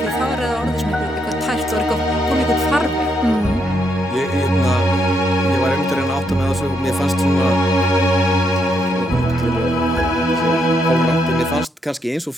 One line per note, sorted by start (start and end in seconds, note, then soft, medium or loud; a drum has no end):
0.00 0.58 D#2 soft
0.00 0.58 D#4 soft
0.00 0.59 A#4 soft
0.00 0.58 F#5 soft
0.00 3.13 A#6 soft
0.00 2.56 B6 soft
0.06 1.72 G#5 soft
0.06 1.72 G#6 soft
0.61 3.40 D#2 soft
0.61 1.15 D#2 soft
0.61 3.41 D#4 soft
0.61 3.41 A#4 soft
0.61 3.41 F#5 soft
0.93 2.57 F#5 soft
0.93 2.58 F#6 soft
3.45 3.97 F#1 soft
3.45 6.25 F#2 soft
3.45 6.25 C#4 soft
3.45 6.26 A#4 soft
3.45 6.25 G#5 soft
3.45 taiko soft
6.28 6.81 F#1 soft
6.28 9.08 F#2 soft
6.28 9.08 C#4 medium
6.28 9.08 A#4 medium
6.28 9.08 G#5 medium
9.09 9.64 E1 soft
9.09 11.65 E2 medium
9.09 11.65 E4 medium
9.09 11.65 B4 medium
9.09 11.65 G#5 medium
9.09 11.65 E6 soft
9.09 11.65 F#6 soft
9.09 11.65 G6 soft
9.09 taiko soft
9.97 11.65 G#5 soft
9.97 11.65 G#6 soft
9.97 taiko soft